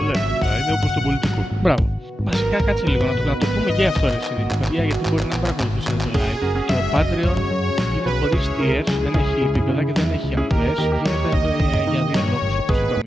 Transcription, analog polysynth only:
Already playing: C#5
0.14 E5
0.42 F#5
2.33 A#4
2.87 B4
3.42 B4
3.69 D#5
6.14 G#4
6.69 E5
6.96 D#5
7.23 C#5
8.05 B4
8.32 C#5
8.60 A#4
8.87 G#4
10.51 A#4
11.05 C#5
11.33 D#5
12.14 C#5
12.69 B4

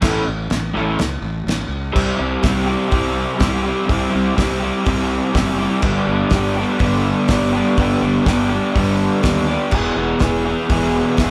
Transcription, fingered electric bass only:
0.03 A1
0.28 A1
0.51 A1
0.76 A1
1.01 C#2
1.22 A1
1.46 A1
1.69 C#2
1.95 C2
2.20 C2
2.43 C2
2.92 C2
3.40 C2
3.90 C2
4.15 C2
4.39 C2
4.87 C2
5.34 F#1
5.83 G1
6.07 G1
6.31 G1
6.81 G1
7.29 G1
7.78 G1
8.02 G1
8.26 G1
8.77 G1
9.24 D#2
9.73 E1
9.96 E1
10.22 E1
10.70 E1
11.19 E1

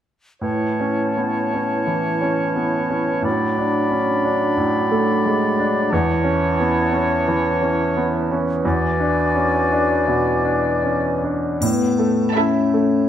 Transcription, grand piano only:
0.41 A2
0.80 C#4
1.17 B3
1.53 C#4
1.87 E3
2.22 C#4
2.56 B3
2.90 C#4
3.22 A2
3.58 D4
3.91 C#4
4.25 D4
4.57 A2
4.91 A3
5.26 G#3
5.60 D4
5.92 E2
6.24 C#4
6.60 B3
6.93 C#4
7.28 E3
7.62 C#4
7.97 B3
8.31 C#4
8.65 E2
9.00 D4
9.35 C#4
9.72 D4
10.08 B2
10.45 D4
10.84 C#4
11.24 D4
11.63 A2
11.99 A3
12.35 E4
12.74 A3

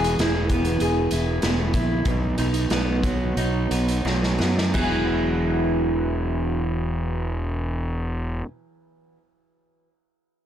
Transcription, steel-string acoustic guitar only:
Already playing: E3 G#4
0.20 E4
0.51 B3
0.81 G#4
1.12 E4
1.43 B3
1.75 E4
2.07 B2
2.38 D#4
2.71 B3
3.04 F#3
3.37 D#4
3.71 B3
4.05 F#3
4.38 B3
4.74 E3 F#3 B3 E4 G#4

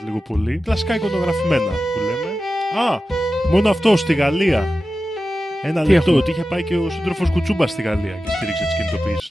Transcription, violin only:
Already playing: G4
0.68 A4
1.03 B4
1.39 C5
1.72 B4
2.23 A4
2.41 G4
3.10 B4
3.32 C5
3.56 B4
3.79 B4
4.14 A4
4.48 G4
4.82 A4
5.17 G4
5.85 B4
6.08 C5
6.30 B4
6.54 A4
6.89 G4
7.24 E4
8.28 E5
8.34 F#5
8.41 E5
8.88 D#5
8.96 C5

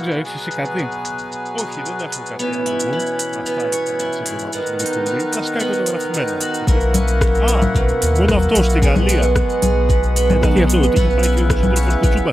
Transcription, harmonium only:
Already playing: B2 E3 A#3 F#4
0.24 F#3 B3 G#4
2.40 E3 C#4 B4
4.54 D#3 B3 A#4
6.67 A#3 E4 F#4
8.82 B2 G#3 F#4
10.97 C#3 B3 E4

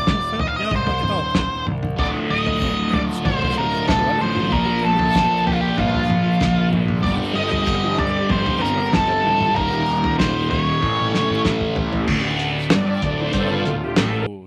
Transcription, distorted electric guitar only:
1.97 D2 A2 D3
4.51 A#2 F3 A#3
7.03 G2 D3 G3
9.56 D#2 A#2 D#3
10.81 A2 E3 A3
12.07 D2
12.70 G2
13.02 D2
13.33 G2
13.65 D2
13.96 A2

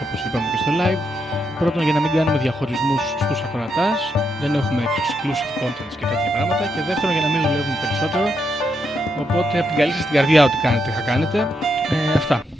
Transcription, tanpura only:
Already playing: D2 A2 D3
0.35 A2
0.91 D3
1.49 D3
2.05 D2
2.62 A2
3.19 D3
3.75 D3
4.16 A2
4.71 D3
5.29 D3
5.84 D2
6.41 A2
6.97 D3
7.53 D3
8.08 D2
8.65 A2
9.21 D3
9.75 D3
10.31 D2
10.86 A2
11.43 D3
11.98 D3

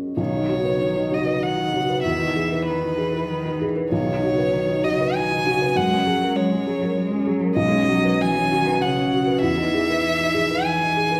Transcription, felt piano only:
Already playing: F#2 C#4 G#4 A#4 C#5 D#5
0.17 B1
0.34 D#4
0.49 F#4
0.64 B4
0.96 D#4
1.11 F#4
1.25 B4
1.57 D#4
1.73 F#4
1.89 B4
2.05 E2
2.20 D#4
2.36 G#4
2.52 B4
2.82 D#4
2.98 G#4
3.13 B4
3.45 D#4
3.61 G#4
3.76 B4
3.92 B1
4.07 D#4
4.23 F#4
4.38 B4
4.69 D#4
4.84 F#4
5.01 B4
5.31 D#4
5.46 F#4
5.61 B4
5.76 F#2
5.90 C#4
6.06 G#4
6.21 A#4
6.51 C#4
6.67 G#4
6.82 A#4
7.11 C#4
7.25 G#4
7.41 A#4
7.56 B1
7.71 C#4
7.88 F#4
8.04 B4
8.36 C#4
8.51 F#4
8.66 B4
8.97 C#4
9.13 F#4
9.27 B4
9.42 E2
9.58 D#4
9.74 G#4
9.89 B4
10.20 D#4
10.34 G#4
10.50 B4
10.81 D#4
10.97 G#4
11.11 B4

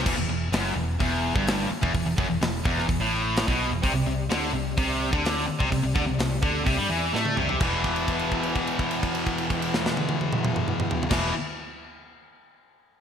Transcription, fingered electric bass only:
0.06 E1
0.17 E1
0.28 E1
0.52 F#1
0.76 E1
1.01 E1
1.36 G1
1.83 E1
1.94 E1
2.06 E1
2.18 F#1
2.30 E1
2.41 E1
2.66 E1
2.89 E1
3.00 A1
3.48 B1
3.71 E1
3.83 C2
3.94 C2
4.06 C2
4.30 D2
4.53 C2
4.78 C2
5.13 D2
5.48 muted fingered electric bass stroke
5.61 C2
5.72 C2
5.84 C2
5.95 D2
6.07 C2
6.18 C2
6.43 D2
6.67 C2
6.78 G2
6.89 E2
7.13 A2
7.37 C2
7.61 E1
11.11 E1

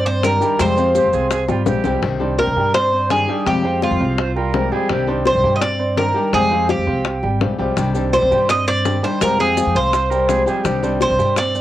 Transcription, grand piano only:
0.06 C4 C5 D5
0.41 G3 G4 G5
0.59 G3 G4 G5
0.77 C4 C5 F5
1.13 C4 C5 F5
1.49 G3 G4 G5
1.85 G3 G4 G5
2.21 C4 C5 D5
2.57 G3 G4 G5
2.75 C4 C5 D5
2.93 C4 C5 D5
3.29 G3 G4 G5
3.47 G3 G4 G5
3.64 C4 C5 F5
4.00 C4 C5 F5
4.36 G3 G4 G5
4.72 G3 G4 G5
5.08 C4 C5 D5
5.43 G3 G4 G5
5.62 C4 C5 D5
5.79 C4 C5 D5
6.16 G3 G4 G5
6.33 G3 G4 G5
6.51 C4 C5 F5
6.87 C4 C5 F5
7.23 G3 G4 G5
7.59 G3 G4 G5
7.95 C4 C5 D5
8.31 G3 G4 G5
8.49 C4 C5 D5
8.67 C4 C5 D5
9.03 G3 G4 G5
9.21 G3 G4 G5
9.39 C4 C5 F5
9.75 C4 C5 F5
10.11 G3 G4 G5
10.47 G3 G4 G5
10.83 C4 C5 D5
11.19 G3 G4 G5
11.37 C4 C5 D5
11.55 C4 C5 D5

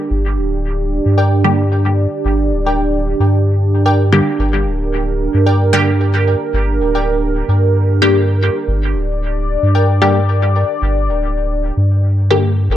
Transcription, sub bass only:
0.11 G1
0.37 D1
1.06 G2
2.25 G1
2.52 D1
3.20 G2
4.39 G1
4.66 D1
5.34 G2
6.53 G1
6.80 D1
7.48 G2
8.68 G1
8.95 D1
9.63 G2
10.82 G1
11.09 D1
11.77 G2
12.70 G1

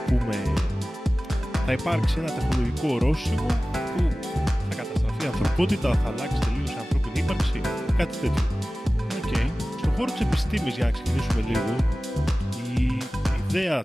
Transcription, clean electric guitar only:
Already playing: E3 A3 C4 G4
0.32 E3 A3 C4 G4
0.45 A3 C4 G4
0.58 C4 G4
0.69 A3 C4 G4
0.81 E3 A3 C4 G4
0.94 A3 C4 G4
1.18 A3 C4 G4
1.30 E3 A3 C4 G4
1.43 A3 C4 G4
1.54 E3 A3 C4 G4
2.03 B3 D4 F#4
2.27 B3 D4 F#4
2.40 D4 F#4
2.52 B3 D4 F#4
2.65 D4 F#4
2.76 B3 D4 F#4
2.89 D4 F#4
3.13 D4 F#4
3.25 B3 D4 F#4
3.38 D4 F#4
3.50 B3 F#4
3.74 E3 A3 C4 G4
4.23 E3 A3 C4 G4
4.35 A3 C4 G4
4.47 E3 A3 G4
4.59 A3 C4 G4
4.71 E3 A3 C4 G4
4.84 A3 C4 G4
5.08 A3 C4 G4
5.20 E3 A3 C4 G4
5.33 A3 C4 G4
5.45 E3 A3 G4
5.93 B3 D4 F#4
6.17 B3 D4 F#4
6.30 D4 F#4
6.42 B3 F#4
6.55 D4 F#4
6.66 B3 D4 F#4
6.79 D4 F#4
7.03 D4 F#4
7.15 B3 D4 F#4
7.28 D4 F#4
7.40 B3 D4 F#4
7.64 E3 A3 C4 G4
8.13 E3 A3 C4 G4
8.25 A3 C4 G4
8.37 E3 A3 C4 G4
8.50 A3 C4 G4
8.62 E3 A3 C4 G4
8.74 A3 C4 G4
8.99 A3 C4 G4
9.10 E3 A3 C4 G4
9.23 A3 C4 G4
9.35 E3
9.84 F#3 B3 D4 F#4
10.08 F#3 B3 D4 F#4
10.20 B3 D4 F#4
10.32 F#3 B3 D4 F#4
10.45 B3 D4 F#4
10.57 F#3 B3 D4 F#4
10.69 B3 D4 F#4
10.94 B3 D4 F#4
11.05 F#3 B3 D4 F#4
11.18 B3 D4 F#4
11.30 F#3 B3 F#4
11.54 E3 A3 C4 G4

